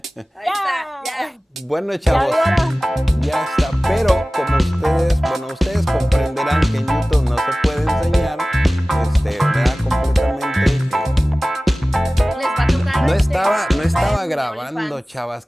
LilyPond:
<<
  \new Staff \with { instrumentName = "Clean electric guitar" } { \time 4/4 \key c \major \tempo 4 = 119 r1 | <c' e' a'>16 r16 <c' e' a'>16 <c' e' a'>16 r8 <c' e' a'>16 r8. <c' e' a'>16 <c' e' a'>16 r8 <c' e' a'>16 r16 | <c' e' a'>16 r16 <c' e' a'>16 <c' e' a'>16 r8 <f c' e'>16 r8 <f c' e'>16 r4 <f c' e'>16 r16 | <c' e' a'>16 r16 <c' e' a'>16 <c' e' a'>16 r8 <c' e' a'>16 r8. <c' e' a'>16 <c' e' a'>16 r8 <c' e' a'>16 r16 |
<c' e' a'>16 r16 <c' e' a'>16 <c' e' a'>16 r8 <f c' e'>16 r8. <f c' e'>16 <f c' e'>16 r8 <f c' e'>16 r16 | <c' e' a'>16 r16 <c' e' a'>16 <c' e' a'>16 r8 <c' e' a'>16 r8. <c' e' a'>16 r8. <c' e' a'>16 r16 | <c' e' a'>8 <c' e' a'>16 <c' e' a'>16 r8 <f c' e'>16 r8. <f c' e'>16 <f c' e'>16 r8 <f c' e'>16 r16 | }
  \new Staff \with { instrumentName = "Fingered electric bass" } { \clef bass \time 4/4 \key c \major r1 | c,16 r8 g,16 c8 r16 c,16 d,8 r8. c,16 f,,16 e,,16 | f,,16 r8 c,16 f,8 d,4 r8. e,16 bes,,16 b,,16 | c,16 r8 e,16 a,8 a,,8 c,8 r8. a,,16 f,,16 e,,16 |
f,,16 r8 c,16 f,8 d,4 d16 c16 r16 a,,16 bes,,16 b,,16 | c,16 r8 g,16 c8 r16 c,16 d,8 r8. c,16 f,,16 e,,16 | f,,16 r8 c,16 f,8 d,4 r8. e,16 bes,,16 b,,16 | }
  \new DrumStaff \with { instrumentName = "Drums" } \drummode { \time 4/4 hh4 hh4 hh4 hh4 | <hh bd>16 hh16 hh16 hh16 <bd sn>16 hh16 hh16 hh16 <hh bd>16 sn16 hh16 hh16 <bd sn>8 hh16 hh16 | <hh bd>8 hh16 hh16 <bd sn>8 hh16 hh16 <hh bd>16 sn16 hh16 hh16 <bd sn>16 hh16 hh16 hh16 | <hh bd>16 hh16 hh16 hh16 <bd sn>8 hh16 hh16 <hh bd>16 hh16 hh16 hh16 <bd sn>16 hh16 hh16 hh16 |
<hh bd>8 hh16 hh16 <bd sn>8 hh16 hh16 <hh bd>16 sn16 hh16 hh16 <bd sn>16 hh16 hh16 hh16 | <hh bd>8 hh16 hh16 <bd sn>16 hh16 hh16 hh16 <hh bd>8 hh16 hh16 <bd sn>8 hh16 hh16 | <hh bd>16 hh16 hh16 hh16 <bd sn>8 hh16 hh16 <hh bd>16 hh16 hh16 hh16 <bd sn>16 hh16 hho16 hh16 | }
>>